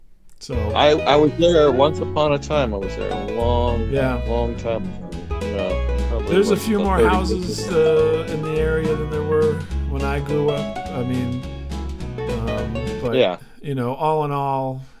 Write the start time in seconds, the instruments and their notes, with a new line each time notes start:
0.52 upright bass E2, steel-string acoustic guitar E3 B3 D#4 G#4, fiddle E4, hollow-body jazz guitar B4
0.70 upright piano E3 G#3 B3 D#4, fiddle G#4, hollow-body jazz guitar C#5
0.81 steel-string acoustic guitar E3 B3 D#4 G#4, fiddle B4, hollow-body jazz guitar E5
0.98 upright piano E3 G#3 B3 D#4, fiddle B4, hollow-body jazz guitar D#5
1.08 upright bass B1, steel-string acoustic guitar E3, fiddle E4, hollow-body jazz guitar G#4
1.12 steel-string acoustic guitar B3 D#4 G#4
1.27 fiddle D#4, hollow-body jazz guitar F#4
1.39 steel-string acoustic guitar E3 B3 D#4 G#4
1.55 fiddle E4, hollow-body jazz guitar G#4
1.67 upright bass F#2, steel-string acoustic guitar C#3 E3 A3 C#4 F#4, fiddle C#4, hollow-body jazz guitar F#4
1.96 steel-string acoustic guitar C#3 E3 A3 C#4 F#4, upright piano F#3 A3 C#4 E4
2.25 upright bass C#2, steel-string acoustic guitar C#3 E3 A3 C#4 F#4
2.52 steel-string acoustic guitar C#3 E3 A3 C#4 F#4
2.82 upright bass A1, steel-string acoustic guitar C#3 E3 A3 C#4 A4, fiddle E4, hollow-body jazz guitar B4
3.01 fiddle A4, hollow-body jazz guitar C#5
3.09 steel-string acoustic guitar C#3 E3 A3 C#4 A4, upright piano E3 A3 C#4 E4, fiddle C#5, hollow-body jazz guitar F#5
3.28 fiddle E4, hollow-body jazz guitar B4
3.39 upright bass E1, steel-string acoustic guitar C#3 E3 A3 C#4 A4
3.67 steel-string acoustic guitar C#3 E3 A3 C#4 A4, fiddle A4, hollow-body jazz guitar C#5
3.96 upright bass B1, steel-string acoustic guitar B2 F#3 A3 D#4 F#4, fiddle B4, hollow-body jazz guitar D#5
4.25 steel-string acoustic guitar B2 F#3 A3 D#4 F#4
4.42 upright piano F#3 A3 B3 D#4
4.54 upright bass F#1, steel-string acoustic guitar B2 F#3 A3 D#4 F#4
4.72 upright piano F#3 A3 B3 D#4
4.84 steel-string acoustic guitar B2 F#3 A3 D#4 F#4
5.01 upright piano E3 G#3 B3 C#4
5.12 upright bass E2, steel-string acoustic guitar E3 B3 D#4 G#4, snare, ride
5.30 fiddle E4, hollow-body jazz guitar G#4, kick
5.40 steel-string acoustic guitar E3 B3 D#4 G#4, fiddle E4, hollow-body jazz guitar B4, snare, hi-hat pedal, ride
5.58 upright piano E3 G#3 B3 D#4, fiddle B4, hollow-body jazz guitar D#5
5.69 upright bass B1, steel-string acoustic guitar E3 B3 D#4 G#4, fiddle G#4, hollow-body jazz guitar C#5, ride
5.87 upright piano E3 G#3 B3 D#4, hollow-body jazz guitar B4
5.91 fiddle E4
5.98 steel-string acoustic guitar E3 B3 D#4 G#4, snare, hi-hat pedal, ride
6.19 fiddle F#4, hollow-body jazz guitar A4
6.26 upright bass F#2, steel-string acoustic guitar C#3 E3 A3 C#4 F#4, ride
6.54 steel-string acoustic guitar C#3 E3 A3 C#4 F#4, upright piano F#3 A3 C#4 E4, snare, hi-hat pedal, ride
6.74 ride
6.84 upright bass C#2, steel-string acoustic guitar C#3 E3 A3 C#4 F#4, ride
7.12 steel-string acoustic guitar C#3 E3 A3 C#4 F#4, upright piano F#3 A3 C#4 E4, snare, hi-hat pedal, ride
7.31 ride
7.41 upright bass A1, steel-string acoustic guitar C#3 E3 A3 C#4 A4, ride
7.58 fiddle F#4, hollow-body jazz guitar A4
7.68 upright bass F#1, steel-string acoustic guitar C#3 E3 A3 C#4 A4, fiddle E4, hollow-body jazz guitar B4, snare, hi-hat pedal, ride
7.86 upright piano E3 A3 C#4 E4, fiddle B4, hollow-body jazz guitar E5
7.96 upright bass G#1, steel-string acoustic guitar C#3 E3 A3 C#4 A4, fiddle A4, hollow-body jazz guitar C#5, ride
8.14 fiddle E4, hollow-body jazz guitar B4
8.27 upright bass A1, steel-string acoustic guitar C#3 E3 A3 C#4 A4, snare, hi-hat pedal, ride
8.43 fiddle F#4, hollow-body jazz guitar A4, ride
8.55 upright bass B1, steel-string acoustic guitar B2 F#3 A3 D#4 F#4, ride
8.83 steel-string acoustic guitar B2 F#3 A3 D#4 F#4, upright piano F#3 A3 B3 D#4, pedal steel guitar F#4, snare, hi-hat pedal, ride
9.03 pedal steel guitar B4
9.11 upright bass F#2, steel-string acoustic guitar B2 F#3 A3 D#4 F#4, ride
9.30 upright piano F#3 A3 B3 D#4, pedal steel guitar C#5
9.40 steel-string acoustic guitar B2 F#3 A3 D#4 F#4, pedal steel guitar B4, snare, hi-hat pedal, ride
9.60 ride
9.69 upright bass C#2, steel-string acoustic guitar C#3 G#3 C#4 E4 G#4, ride
9.96 steel-string acoustic guitar C#3 G#3 C#4 E4 G#4, fiddle G#4, snare, hi-hat pedal, ride
10.00 hollow-body jazz guitar C#5
10.17 upright piano E3 G#3 C#4 E4, ride
10.27 upright bass G#1, steel-string acoustic guitar C#3 G#3 C#4 E4 G#4, fiddle E4, hollow-body jazz guitar B4, ride
10.48 fiddle C#5, hollow-body jazz guitar E5
10.56 steel-string acoustic guitar C#3 G#3 C#4 E4 G#4, snare, hi-hat pedal, ride
10.75 fiddle C#5, hollow-body jazz guitar F#5, ride
10.84 upright bass F#2, steel-string acoustic guitar C#3 E3 A#3 C#4 F#4, ride
11.13 steel-string acoustic guitar C#3 E3 A#3 C#4 F#4, snare, hi-hat pedal, ride
11.32 ride
11.41 upright bass C#2, steel-string acoustic guitar C#3 E3 A#3 C#4 F#4, ride
11.69 steel-string acoustic guitar C#3 E3 A#3 C#4 F#4, upright piano F#3 A#3 C#4 E4, snare, hi-hat pedal, ride
11.89 ride
11.98 upright bass B1, steel-string acoustic guitar B2 F#3 A3 D#4 F#4, upright piano F#3 A3 B3 D#4, ride
12.18 fiddle F#4, hollow-body jazz guitar A4
12.27 steel-string acoustic guitar B2 F#3 A3 D#4 F#4, fiddle F#4, hollow-body jazz guitar B4, snare, hi-hat pedal, ride
12.46 upright piano F#3 A3 B3 C#4, fiddle B4, hollow-body jazz guitar D#5, ride
12.57 upright bass C#2, steel-string acoustic guitar B2 F#3 A3 D#4 F#4, fiddle F#4, hollow-body jazz guitar B4, ride
12.75 fiddle A4, hollow-body jazz guitar C#5
12.85 upright bass D#2, steel-string acoustic guitar B2 F#3 A3 D#4 F#4, snare, hi-hat pedal, ride
12.97 snare